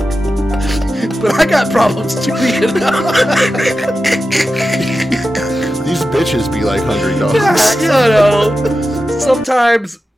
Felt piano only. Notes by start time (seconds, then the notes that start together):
Already playing: D4 G4 A#4 D5
0.00 F4
0.25 G4
0.38 D4
0.51 F5
0.64 D4
0.76 D4
0.89 C4
1.02 E4
1.28 G4
1.41 C5
1.53 E5
1.66 C4
1.79 E4
2.04 G4
2.17 C5
2.30 E5
2.43 C4
2.56 E4
2.81 G4
2.94 C5
3.07 E5
3.20 C4
3.32 E4
3.58 G4
3.71 C5
3.83 E5
3.95 C4
4.09 E4
4.35 G4
4.47 C5
4.60 E5
4.73 C4
4.86 E4
5.12 F4
5.24 A4
5.37 C5
5.50 C4
5.63 D4
5.88 F4
6.01 A4
6.14 C5
6.27 C4
6.40 D4
6.65 F4
6.78 A4
6.91 C5
7.04 C4
7.16 D4
7.42 F4
7.55 A4
7.67 C5
7.80 C4
7.94 D4
8.19 F4
8.32 A4
8.45 C5
8.58 C4
8.71 D4
8.96 F4
9.09 A#4
9.22 D5
9.34 D4